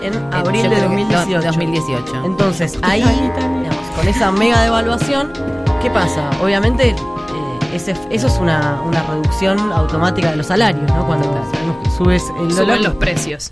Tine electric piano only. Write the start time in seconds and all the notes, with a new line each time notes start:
Already playing: G#4
0.10 F3 A#3 D4 G#4
0.44 D#3 A#3 C4 G4
0.77 D#3 A#3 C4 G4
1.61 D#3 A#3 C4 G4
2.07 D#3 A#3 C4 G4
2.71 D#3 A#3 C4 G4
3.03 F3 C4 D#4 G#4
3.37 F3 C4 D#4 G#4
4.22 F3 C4 D#4 G#4
4.67 F3 C4 D#4 G#4
5.00 F3 C4 D#4 G#4
5.33 F3 C4 D#4 G#4
5.65 F3 C4 D#4 G#4
5.98 F3 C4 D#4 G#4
6.83 F3 C4 D#4 G#4
7.28 F3 C4 D#4 G#4
7.93 F3 C4 D#4 G#4
8.27 F3 A#3 D4 G#4
8.60 F3 A#3 D4 G#4
9.45 F3 A#3 D4 G#4
9.89 F3 A#3 D4 G#4
10.22 F3 A#3 D4 G#4
10.54 F3 A#3 D4 G#4
10.88 D#3 A#3 C4 G4
11.21 D#3 A#3 C4 G4
12.04 D#3 A#3 C4 G4
12.50 D#3 A#3 C4 G4
13.15 D#3 A#3 C4 G4